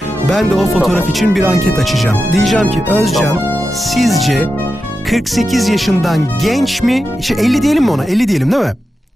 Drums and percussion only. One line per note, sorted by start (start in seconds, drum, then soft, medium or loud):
0.41 concert bass drum medium
0.41 snare medium
0.90 concert bass drum medium
0.90 snare medium
1.40 concert bass drum loud
1.40 snare medium
1.40 crash medium
1.65 snare medium
1.89 concert bass drum medium
1.89 snare medium
2.38 concert bass drum medium
2.63 snare medium
2.87 concert bass drum medium
2.87 snare medium
2.99 snare medium
3.12 snare medium
3.36 concert bass drum medium
3.36 snare medium
3.61 snare medium
3.85 concert bass drum medium
3.85 snare medium
4.34 concert bass drum medium
4.59 snare medium
4.83 concert bass drum medium
4.83 snare medium
4.95 snare medium
5.08 snare medium
5.32 concert bass drum medium
5.32 snare medium
5.32 crash soft
5.57 snare medium
5.81 concert bass drum medium
5.81 snare medium
6.31 concert bass drum medium
6.55 snare medium
6.80 concert bass drum medium
6.80 snare medium
6.92 snare medium
7.04 snare medium
7.29 concert bass drum medium
7.29 snare medium
7.53 snare soft
7.78 concert bass drum medium
7.78 snare medium